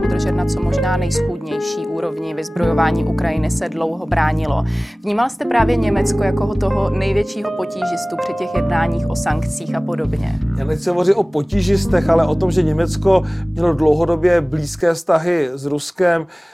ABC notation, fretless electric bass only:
X:1
M:4/4
L:1/16
Q:"Swing 16ths" 1/4=81
K:Ab
V:1 name="Fretless electric bass" clef=bass
A,,,3 G,,,4 z6 z B,,,2- | B,,,2 B,,, z3 =A,,,2 B,,,2 z4 G,,,2 | A,,,3 G,,,4 z6 z B,,,2- | B,,,2 B,,, z3 =A,,,2 B,,,2 z4 G,,,2 |
A,,,16 |]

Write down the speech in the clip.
udržet na co možná nejschůdnější úrovni. Vyzbrojování Ukrajiny se dlouho bránilo. Vnímal jste právě Německo jako toho největšího potížistu při těch jednáních o sankcích a podobně? Já nechci hovořit o potížistech, ale o tom, že Německo mělo dlouhodobě blízké vztahy s Ruskem.